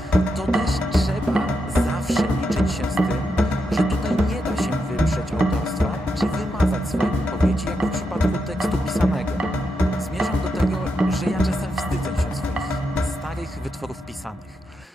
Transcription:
0.12 F#3, bombo rim, bombo low, cowbell, djembe slap, low conga, djembe bass
0.27 cowbell, djembe slap
0.48 A#3
0.53 G#3, bombo rim, cowbell, high conga
0.68 djembe tone, high conga, djembe bass
0.81 cowbell
0.94 F#3, bombo rim, bombo low, cowbell, djembe slap, low conga
1.08 bombo rim, djembe slap, high conga
1.22 bombo rim, high conga, djembe bass
1.27 A#3
1.35 G#3, bombo rim
1.49 cowbell, djembe tone, high conga
1.63 bombo rim
1.75 A#3, bombo rim, bombo low, cowbell, djembe slap, low conga, djembe bass
1.88 cowbell, high conga
2.10 A#3
2.16 G#3, bombo rim, cowbell, high conga
2.29 djembe tone, high conga, djembe bass
2.43 cowbell
2.50 G#3
2.56 F#3, bombo rim, bombo low, cowbell, djembe slap, low conga
2.70 bombo rim, djembe slap, high conga
2.83 bombo rim, cowbell, high conga, djembe bass
2.97 F#3, bombo rim
3.11 cowbell, djembe tone, high conga
3.24 bombo rim
3.37 G#3, bombo rim, bombo low, cowbell, djembe slap, low conga, djembe bass
3.51 cowbell, djembe slap, high conga
3.72 G#3
3.77 F#3, bombo rim, cowbell, high conga
3.92 djembe tone, high conga, djembe bass
4.06 cowbell
4.11 A#3
4.18 G#3, bombo rim, bombo low, cowbell, djembe slap, low conga
4.31 bombo rim, djembe slap, high conga
4.45 bombo rim, cowbell, high conga, djembe bass
4.50 G#3
4.58 F#3, bombo rim
4.71 cowbell, high conga, djembe tone
4.98 D#3, bombo low, cowbell, djembe slap, djembe bass, low conga
5.12 cowbell, djembe slap, high conga
5.25 bombo rim, djembe slap
5.33 G#3
5.39 F#3, bombo rim, cowbell
5.52 bombo rim, djembe tone, high conga, djembe bass
5.66 cowbell
5.80 G#3, bombo low, cowbell, low conga
5.93 djembe slap, high conga
6.07 bombo rim, cowbell, djembe bass
6.21 G#3, bombo rim
6.33 bombo rim, cowbell, djembe slap, high conga, djembe tone
6.46 high conga
6.59 F#3, bombo rim, bombo low, cowbell, djembe slap, djembe bass, low conga
6.73 cowbell, djembe slap, high conga
6.94 A#3
7.00 G#3, bombo rim, cowbell, high conga
7.13 high conga, djembe tone, djembe bass
7.27 cowbell
7.40 F#3, bombo rim, bombo low, cowbell, djembe slap, low conga
7.53 bombo rim, high conga
7.67 bombo rim, cowbell, high conga, djembe bass
7.80 G#3, bombo rim
7.94 cowbell, djembe tone, high conga
8.07 bombo rim
8.16 G#3
8.20 F#3, bombo rim, bombo low, cowbell, djembe slap, djembe bass, low conga
8.34 cowbell, high conga
8.60 G#3, bombo rim, cowbell, high conga
8.73 djembe tone, high conga, djembe bass
8.88 cowbell
8.96 G#3
9.00 F#3, bombo rim, bombo low, cowbell, djembe slap, low conga
9.13 bombo rim, djembe slap, high conga
9.26 bombo rim, cowbell, high conga, djembe bass
9.40 G#3, bombo rim
9.54 cowbell, djembe tone, high conga
9.67 bombo rim
9.80 F#3, bombo rim, bombo low, cowbell, djembe slap, djembe bass, low conga
9.93 cowbell, djembe slap, high conga
10.20 G#3, bombo rim, cowbell, high conga
10.32 high conga, djembe tone, djembe bass
10.46 cowbell
10.54 G#3
10.59 F#3, bombo rim, bombo low, cowbell, djembe slap, low conga
10.73 bombo rim, djembe slap, high conga
10.86 bombo rim, cowbell, high conga, djembe bass
10.99 F#3, bombo rim
11.12 cowbell, high conga, djembe tone
11.26 G#3, bombo rim
11.39 F#3, bombo rim, bombo low, cowbell, djembe slap, low conga, djembe bass
11.52 cowbell, djembe slap, high conga
11.78 bombo rim, cowbell, djembe slap
11.91 djembe tone, high conga, djembe bass
12.05 cowbell, djembe slap, high conga
12.18 bombo low, cowbell, low conga
12.31 djembe slap, high conga
12.43 bombo rim, cowbell, djembe bass
12.56 bombo rim, djembe slap, low conga
12.70 cowbell, djembe tone, high conga
12.83 djembe slap, high conga
12.96 bombo low, cowbell, djembe bass, low conga

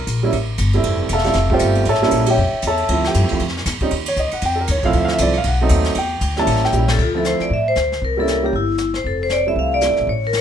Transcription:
Already playing: A#4
0.07 A#1, kick, hi-hat pedal, ride
0.23 G3 A#3 C#4 E4
0.32 A1, kick, ride
0.58 G1, kick, hi-hat pedal, ride
0.73 G3 A3 C4 E4, ride
0.83 F1, kick, ride
1.09 E1, kick, hi-hat pedal, ride
1.13 A4 E5 F5 A5
1.18 snare
1.24 G3 A3 C4 E4, snare, ride
1.33 F1, kick, snare, ride
1.50 G3 A3 C4 F4 E5 G5, kick
1.54 G4 C5
1.59 G1, kick, hi-hat pedal, ride
1.75 ride
1.85 A1, kick, ride
1.89 A4 C#5 E5 A5
1.95 snare
2.02 G3 A#3 C#4 E4, snare
2.11 A#1, kick, hi-hat pedal, ride
2.26 G3 A#3 C#4 G4 C#5, ride
2.30 E5 G5
2.37 F2, kick
2.53 muted upright bass stroke
2.62 E2, kick, hi-hat pedal, ride
2.67 A4 C#5 E5 A5
2.77 ride
2.88 D2 F3 A3 C4 E4, kick, ride
3.04 G4 G5, snare
3.14 G2, kick, hi-hat pedal, ride
3.24 F2
3.29 D2 F3 A3 C4 E4, ride
3.39 F2, kick, ride
3.48 snare
3.57 snare
3.65 E2, kick, snare, hi-hat pedal, ride
3.80 G3 C4 C#4 D#4, muted upright bass stroke, kick, ride
3.91 D#2, kick, ride
4.06 C#5, ride
4.16 C#2 D#5, kick, hi-hat pedal
4.31 F#5, muted upright bass stroke, ride
4.41 F2 G5, kick, ride
4.61 A#4
4.67 D#2 C#5, kick, hi-hat pedal, ride
4.77 C#2
4.83 A#1 F3 A3 C4 E4 F5, kick, ride
4.93 D2, kick, ride
4.98 E5
5.05 F5, snare
5.13 E5
5.18 C2 F3 A3 C4 E4 D5, kick, hi-hat pedal, ride
5.33 ride
5.38 F5
5.44 B1 F#5, kick, ride
5.61 F#3 A3 C4 D#4
5.69 D#2, kick, hi-hat pedal, ride
5.84 snare, ride
5.95 E2 G5, kick, ride
6.21 D2, kick, hi-hat pedal, ride
6.37 G3 A#3 C#4 E4 A5, snare
6.47 A1, kick, ride
6.56 snare
6.65 G5, snare
6.72 A#1 G3 A#3 C#4 E4, hi-hat pedal
6.88 A4, snare
6.98 D2 F4, brush sweep, kick, crash
7.14 F3 A3 C4 E4 A4
7.24 C5, snare, hi-hat pedal
7.40 D5, muted upright bass stroke, snare
7.50 A2 E5, brush sweep, kick
7.68 C5
7.75 D2, snare, hi-hat pedal
7.92 snare
8.02 C2 A#4, brush sweep, kick
8.17 G3 A#3 C#4 E4 A4
8.27 A#4, snare, hi-hat pedal
8.43 G3 A#3 C#4 G4
8.53 G1 E4, brush sweep, kick
8.78 snare, hi-hat pedal
8.94 C5, snare
9.04 F1 A4, brush sweep, kick
9.23 C5
9.29 C#5 D5, snare, hi-hat pedal
9.47 G3 A3 C4 E4 E5
9.56 C2 F5, brush sweep, kick
9.74 D5
9.81 G3 A3 C4 E4, snare, hi-hat pedal
9.91 E2
9.96 A#1, snare
10.07 A1 C#5, brush sweep, kick
10.27 A#4
10.33 snare, hi-hat pedal
10.37 C#5

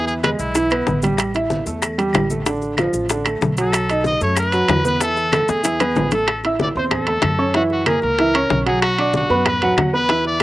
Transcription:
Already playing: E2 E3 E4
0.07 G#4, high bongo, high conga, maracas
0.23 G#3 G#4 B4, high bongo, high conga, high timbale, claves, maracas
0.39 B1 E4, high bongo, high conga, maracas
0.55 E3 E4, high bongo, high conga, high timbale, maracas
0.70 B3 B4, high bongo, high conga, high timbale, claves, maracas
0.87 A1, high bongo, low bongo, high conga, maracas
1.02 G3 G4, high conga, high timbale, maracas
1.17 high bongo, high timbale, claves, maracas
1.34 E4 E5, high bongo, high conga, high timbale, maracas
1.50 high bongo, high conga, maracas
1.66 E2 A3 A4, high bongo, maracas
1.82 high bongo, high conga, high timbale, claves, maracas
1.98 G3 G4, high bongo, high conga, high timbale, maracas
2.13 A1, high bongo, low bongo, high conga, high timbale, low timbale, claves, maracas
2.30 A3 A4, high conga, maracas
2.46 D3 D4, high bongo, high timbale, maracas
2.62 high bongo, high conga, maracas
2.77 F3 F4, high bongo, high conga, high timbale, claves, maracas
2.93 A1, high bongo, high conga, maracas
3.09 D3 D4, high bongo, high conga, high timbale, maracas
3.25 A3 A4, high bongo, high conga, high timbale, claves, maracas
3.41 B1, high bongo, low bongo, high conga, maracas
3.57 F#3 F#4 A4, high timbale, maracas
3.72 high bongo, high conga, high timbale, claves, maracas
3.89 D#4 D#5, high bongo, high conga, high timbale, maracas
4.04 D#5, high bongo, high conga, maracas
4.21 F#2 A3 A4 C#5, high bongo, maracas
4.36 B4, high bongo, high conga, high timbale, claves, maracas
4.52 F#3 F#4, high bongo, high conga, high timbale, maracas
4.68 E2, high bongo, low bongo, high conga, high timbale, low timbale, claves, maracas
4.84 B3 B4, high conga, maracas
5.00 E3 E4 A4, high bongo, high conga, high timbale, maracas
5.17 high bongo, high conga, maracas
5.32 A3 A4, high bongo, high conga, high timbale, claves, maracas
5.48 E2 G#4, high bongo, high conga, maracas
5.63 E3 E4, low bongo, high conga, high timbale, maracas
5.80 B3 B4, low bongo, high conga, high timbale, claves, maracas
5.96 A1, low bongo, high conga, low timbale, maracas
6.11 A3 A4, low bongo, high timbale, maracas
6.27 high bongo, high conga, high timbale, claves
6.44 E4 E5 E6, high bongo, high conga, high timbale
6.59 D5, high bongo, high conga
6.75 E2 C4 C5 C6, high bongo
6.91 A4, high bongo, high conga, low conga, high timbale, claves
7.07 A3 A4 A5, high bongo, high conga, high timbale
7.22 F#2, high bongo, low bongo, high conga, high timbale, claves
7.38 C#4 C#5 C#6
7.54 E3 E4 F#4 E5, high bongo, high conga, high timbale
7.70 F#4, high bongo, high conga
7.86 A#3 G#4 A#4 A#5, high bongo, high conga, high timbale, claves
8.02 C#2 A#4, high bongo, high conga
8.19 E3 E4 E5, high bongo, high timbale
8.34 C#4 C#5 C#6, high bongo, high conga, high timbale, claves
8.50 B1, high bongo, low bongo, high conga
8.66 F#3 F#4 G#4 F#5, high timbale
8.82 F#4, high bongo, high conga, high timbale, claves
8.98 D4 D5 D6, high bongo, high conga, high timbale
9.13 F#4, high bongo, high conga
9.30 F#2 B3 B4 B5, high bongo
9.45 B4, high bongo, high conga, low conga, high timbale, claves
9.62 F#3 F#4 F#5, high bongo, high conga, low conga, high timbale
9.77 E2, high bongo, low bongo, high conga, high timbale, claves
9.93 B3 B4 B5
10.09 E3 E4 E5, high bongo, high conga, high timbale
10.25 D5, high bongo, high conga

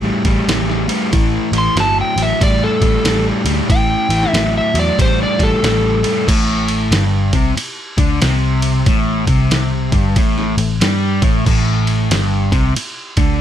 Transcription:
Already playing: A2 G3
0.25 A1 A2 G3, kick, ride
0.48 A1 A2 G3, snare, ride
0.70 snare
0.88 A2 G3, ride
1.13 A1 A2 E3, kick, ride
1.52 A1 A2 E3, ride
1.58 C6
1.76 G1 A2 F#3, snare, ride
1.80 A5
2.01 G5
2.16 A1 A2 F#3, ride
2.22 E5
2.41 A1 A2 G3 D5, kick, ride
2.64 A4
2.81 A1 A2 G3, kick, ride
3.04 A1 A2 G3, snare, ride
3.45 D2 A2 G3, ride
3.69 A1 A2 E3 G5, kick, ride
4.09 A1 A2 E3, ride
4.23 snare
4.30 A1 A2 E5
4.34 F#3, snare, ride
4.58 E5
4.74 E2 A2 F#3, ride
4.79 D5
4.98 A1 A2 G3 C5, kick, ride
5.23 D5
5.38 A1 A2 G3, kick, ride
5.43 A4
5.62 A1 A2 G3, snare, ride
6.03 A2 G3, ride
6.27 A1 A2, kick, crash, ride
6.68 ride
6.91 G1 G2, snare, ride
7.33 C2 C3, kick, ride
7.57 muted overdriven electric guitar stroke, ride
7.97 D2 D3, kick, ride
8.21 C2 C3, snare, ride
8.62 ride
8.86 A1 A2, kick, ride
9.27 C2 C3, kick, ride
9.51 snare, ride
9.92 G1 G2, kick, ride
10.16 A1 A2, kick, ride
10.38 snare
10.58 A1 A2, ride
10.81 G2 G3, snare, ride
11.22 A1 A2, kick, ride
11.46 A1 A2, kick, crash
11.87 ride
12.11 G1 G2, snare, ride
12.52 C2 C3, kick, ride
12.76 muted picked electric bass stroke, muted overdriven electric guitar stroke, ride
13.17 D2 D3, kick, ride

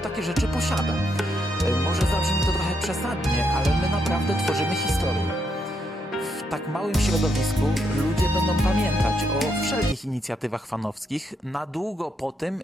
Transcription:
Already playing: F1 F2 F3 G#3 D4 F4 G#4 A#4 C5 D5
0.36 D#2 D#3 G3 D#4 A#4 D#5, kick, closed hi-hat
0.77 A#3, closed hi-hat
0.98 G2
1.19 A#3 C4 G4 A#4 D#5, cross-stick, closed hi-hat
1.60 F2 A#4, closed hi-hat
2.01 D#2 G3 C5 A#5, kick, closed hi-hat
2.42 kick, closed hi-hat
2.84 G3 A#3 C4 A#4, cross-stick, closed hi-hat
3.24 C#2 G#5, cross-stick, closed hi-hat
3.65 D#2 A#2 D#3 A#4 G5, kick, closed hi-hat
4.06 A#3 G5, closed hi-hat
4.27 G2
4.47 A#3 C4 G4 A#4, cross-stick, closed hi-hat
4.88 F2 A#4, kick, closed hi-hat
5.29 G3 C5
6.12 A#3 C4 G4 A#4
6.94 G#1 G#2 G#3 C4 D#4, kick, crash, ride, shaker
7.15 D#4, shaker
7.35 D#4 C5, ride
7.56 G#1 D#4, shaker
7.76 G#3 C4 D#4 G#4, snare, ride, shaker
7.97 D#4, shaker
8.18 D#2 C5 A#5, kick, ride, shaker
8.38 D#4, shaker
8.59 G#1 G#3 C4 D#4 G#4 G#5, kick, ride, shaker
8.79 D#4, shaker
9.00 G#4 C5, kick, ride
9.20 D#4, shaker
9.40 G#3 F5, snare, ride, shaker
9.61 D#4, shaker
9.82 G#1 C5 D#5, snare, ride

